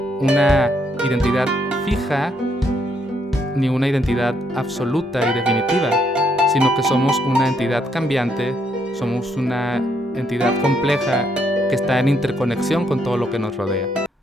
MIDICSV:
0, 0, Header, 1, 4, 480
1, 0, Start_track
1, 0, Tempo, 707547
1, 1304, Time_signature, 4, 2, 24, 8
1, 9538, End_track
2, 0, Start_track
2, 0, Title_t, "Resonator guitar played with a steel bar"
2, 0, Program_c, 0, 25
2, 192, Note_on_c, 0, 74, 101
2, 653, Note_off_c, 0, 74, 0
2, 673, Note_on_c, 0, 70, 85
2, 824, Note_off_c, 0, 70, 0
2, 836, Note_on_c, 0, 67, 79
2, 985, Note_off_c, 0, 67, 0
2, 994, Note_on_c, 0, 65, 82
2, 1144, Note_off_c, 0, 65, 0
2, 1160, Note_on_c, 0, 65, 82
2, 2085, Note_off_c, 0, 65, 0
2, 3538, Note_on_c, 0, 71, 68
2, 3538, Note_on_c, 0, 79, 73
2, 3695, Note_off_c, 0, 79, 0
2, 3696, Note_off_c, 0, 71, 0
2, 3703, Note_on_c, 0, 79, 75
2, 3704, Note_on_c, 0, 71, 62
2, 3849, Note_off_c, 0, 71, 0
2, 3851, Note_off_c, 0, 79, 0
2, 3856, Note_on_c, 0, 71, 68
2, 3860, Note_on_c, 0, 79, 81
2, 4008, Note_off_c, 0, 71, 0
2, 4012, Note_off_c, 0, 79, 0
2, 4012, Note_on_c, 0, 77, 64
2, 4015, Note_on_c, 0, 81, 80
2, 4165, Note_off_c, 0, 77, 0
2, 4174, Note_off_c, 0, 81, 0
2, 4174, Note_on_c, 0, 77, 55
2, 4185, Note_on_c, 0, 81, 78
2, 4321, Note_off_c, 0, 81, 0
2, 4324, Note_off_c, 0, 77, 0
2, 4330, Note_on_c, 0, 81, 81
2, 4331, Note_on_c, 0, 77, 63
2, 4476, Note_off_c, 0, 81, 0
2, 4479, Note_on_c, 0, 79, 72
2, 4485, Note_off_c, 0, 77, 0
2, 4486, Note_on_c, 0, 83, 84
2, 4636, Note_off_c, 0, 79, 0
2, 4644, Note_on_c, 0, 79, 71
2, 4646, Note_off_c, 0, 83, 0
2, 4654, Note_on_c, 0, 83, 72
2, 4797, Note_off_c, 0, 79, 0
2, 4800, Note_off_c, 0, 83, 0
2, 4805, Note_on_c, 0, 79, 59
2, 4808, Note_on_c, 0, 83, 71
2, 4962, Note_off_c, 0, 79, 0
2, 4970, Note_off_c, 0, 83, 0
2, 4987, Note_on_c, 0, 82, 86
2, 6396, Note_off_c, 0, 82, 0
2, 7059, Note_on_c, 0, 67, 75
2, 7215, Note_off_c, 0, 67, 0
2, 7219, Note_on_c, 0, 70, 77
2, 7375, Note_off_c, 0, 70, 0
2, 7391, Note_on_c, 0, 74, 75
2, 7541, Note_off_c, 0, 74, 0
2, 7548, Note_on_c, 0, 77, 70
2, 7699, Note_off_c, 0, 77, 0
2, 7709, Note_on_c, 0, 74, 88
2, 9117, Note_off_c, 0, 74, 0
2, 9470, Note_on_c, 0, 76, 81
2, 9538, Note_off_c, 0, 76, 0
2, 9538, End_track
3, 0, Start_track
3, 0, Title_t, "Steel-string acoustic guitar"
3, 0, Program_c, 1, 25
3, 0, Note_on_c, 1, 43, 66
3, 0, Note_on_c, 1, 55, 61
3, 0, Note_on_c, 1, 59, 57
3, 0, Note_on_c, 1, 62, 61
3, 0, Note_on_c, 1, 71, 67
3, 149, Note_off_c, 1, 71, 0
3, 151, Note_on_c, 1, 71, 60
3, 335, Note_on_c, 1, 50, 61
3, 633, Note_off_c, 1, 62, 0
3, 636, Note_on_c, 1, 62, 55
3, 819, Note_off_c, 1, 55, 0
3, 822, Note_on_c, 1, 55, 58
3, 823, Note_off_c, 1, 59, 0
3, 826, Note_on_c, 1, 59, 57
3, 1117, Note_off_c, 1, 62, 0
3, 1120, Note_on_c, 1, 62, 53
3, 1277, Note_off_c, 1, 50, 0
3, 1310, Note_off_c, 1, 43, 0
3, 1312, Note_on_c, 1, 43, 62
3, 1315, Note_off_c, 1, 59, 0
3, 1317, Note_on_c, 1, 59, 54
3, 1603, Note_off_c, 1, 59, 0
3, 1619, Note_on_c, 1, 59, 56
3, 1791, Note_off_c, 1, 55, 0
3, 1794, Note_on_c, 1, 55, 54
3, 1795, Note_off_c, 1, 59, 0
3, 1802, Note_on_c, 1, 59, 56
3, 2085, Note_off_c, 1, 59, 0
3, 2093, Note_on_c, 1, 59, 51
3, 2266, Note_on_c, 1, 50, 64
3, 2526, Note_off_c, 1, 71, 0
3, 2558, Note_off_c, 1, 62, 0
3, 2573, Note_on_c, 1, 65, 54
3, 2748, Note_off_c, 1, 55, 0
3, 2752, Note_off_c, 1, 59, 0
3, 2761, Note_on_c, 1, 55, 61
3, 2770, Note_on_c, 1, 59, 57
3, 3042, Note_off_c, 1, 65, 0
3, 3050, Note_on_c, 1, 65, 59
3, 3202, Note_off_c, 1, 50, 0
3, 3208, Note_off_c, 1, 65, 0
3, 3209, Note_off_c, 1, 55, 0
3, 3214, Note_off_c, 1, 59, 0
3, 3218, Note_off_c, 1, 43, 0
3, 3226, Note_on_c, 1, 43, 61
3, 3230, Note_on_c, 1, 65, 51
3, 3522, Note_on_c, 1, 71, 62
3, 3706, Note_off_c, 1, 65, 0
3, 3709, Note_on_c, 1, 55, 57
3, 3710, Note_on_c, 1, 62, 58
3, 3856, Note_off_c, 1, 62, 0
3, 3856, Note_on_c, 1, 65, 45
3, 3998, Note_off_c, 1, 71, 0
3, 4008, Note_on_c, 1, 71, 57
3, 4188, Note_on_c, 1, 50, 54
3, 4478, Note_off_c, 1, 65, 0
3, 4496, Note_on_c, 1, 65, 56
3, 4668, Note_off_c, 1, 55, 0
3, 4671, Note_on_c, 1, 55, 53
3, 4680, Note_on_c, 1, 59, 53
3, 4955, Note_off_c, 1, 65, 0
3, 4958, Note_on_c, 1, 62, 55
3, 5056, Note_off_c, 1, 62, 0
3, 5056, Note_on_c, 1, 65, 46
3, 5122, Note_off_c, 1, 50, 0
3, 5126, Note_off_c, 1, 71, 0
3, 5128, Note_off_c, 1, 59, 0
3, 5137, Note_on_c, 1, 48, 73
3, 5143, Note_off_c, 1, 43, 0
3, 5144, Note_off_c, 1, 65, 0
3, 5147, Note_on_c, 1, 64, 60
3, 5432, Note_on_c, 1, 70, 67
3, 5612, Note_off_c, 1, 55, 0
3, 5615, Note_on_c, 1, 55, 62
3, 5616, Note_off_c, 1, 64, 0
3, 5624, Note_on_c, 1, 64, 54
3, 5912, Note_off_c, 1, 70, 0
3, 5923, Note_on_c, 1, 70, 54
3, 6099, Note_off_c, 1, 48, 0
3, 6101, Note_on_c, 1, 43, 61
3, 6394, Note_off_c, 1, 64, 0
3, 6417, Note_on_c, 1, 64, 55
3, 6586, Note_off_c, 1, 55, 0
3, 6589, Note_on_c, 1, 55, 58
3, 6595, Note_on_c, 1, 58, 55
3, 6876, Note_off_c, 1, 64, 0
3, 6885, Note_on_c, 1, 64, 57
3, 7043, Note_off_c, 1, 70, 0
3, 7044, Note_off_c, 1, 64, 0
3, 7051, Note_off_c, 1, 43, 0
3, 7059, Note_on_c, 1, 43, 73
3, 7061, Note_off_c, 1, 55, 0
3, 7063, Note_on_c, 1, 55, 57
3, 7066, Note_off_c, 1, 58, 0
3, 7068, Note_on_c, 1, 59, 56
3, 7071, Note_on_c, 1, 65, 63
3, 7367, Note_off_c, 1, 65, 0
3, 7369, Note_on_c, 1, 62, 59
3, 7468, Note_off_c, 1, 62, 0
3, 7468, Note_on_c, 1, 65, 49
3, 7547, Note_off_c, 1, 55, 0
3, 7549, Note_on_c, 1, 55, 66
3, 7550, Note_off_c, 1, 65, 0
3, 7558, Note_on_c, 1, 65, 58
3, 7842, Note_on_c, 1, 71, 65
3, 8027, Note_on_c, 1, 50, 65
3, 8313, Note_off_c, 1, 65, 0
3, 8321, Note_on_c, 1, 65, 57
3, 8504, Note_off_c, 1, 59, 0
3, 8511, Note_off_c, 1, 55, 0
3, 8514, Note_on_c, 1, 55, 62
3, 8520, Note_on_c, 1, 59, 57
3, 8797, Note_off_c, 1, 65, 0
3, 8806, Note_on_c, 1, 65, 62
3, 8961, Note_off_c, 1, 50, 0
3, 8962, Note_off_c, 1, 71, 0
3, 8964, Note_off_c, 1, 65, 0
3, 8967, Note_off_c, 1, 59, 0
3, 8972, Note_off_c, 1, 43, 0
3, 8981, Note_on_c, 1, 43, 69
3, 8985, Note_on_c, 1, 65, 55
3, 9005, Note_off_c, 1, 55, 0
3, 9273, Note_on_c, 1, 71, 67
3, 9459, Note_off_c, 1, 65, 0
3, 9463, Note_on_c, 1, 55, 58
3, 9468, Note_on_c, 1, 65, 55
3, 9538, Note_off_c, 1, 43, 0
3, 9538, Note_off_c, 1, 55, 0
3, 9538, Note_off_c, 1, 65, 0
3, 9538, Note_off_c, 1, 71, 0
3, 9538, End_track
4, 0, Start_track
4, 0, Title_t, "Drums"
4, 335, Note_on_c, 9, 36, 71
4, 403, Note_off_c, 9, 36, 0
4, 815, Note_on_c, 9, 36, 64
4, 883, Note_off_c, 9, 36, 0
4, 1297, Note_on_c, 9, 36, 57
4, 1365, Note_off_c, 9, 36, 0
4, 1778, Note_on_c, 9, 36, 69
4, 1846, Note_off_c, 9, 36, 0
4, 2260, Note_on_c, 9, 36, 69
4, 2328, Note_off_c, 9, 36, 0
4, 2737, Note_on_c, 9, 36, 58
4, 2805, Note_off_c, 9, 36, 0
4, 9538, End_track
0, 0, End_of_file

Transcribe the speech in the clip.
una identidad fija ni una identidad absoluta y definitiva, sino que somos una entidad cambiante, somos una entidad compleja que está en interconexión con todo lo que nos rodea.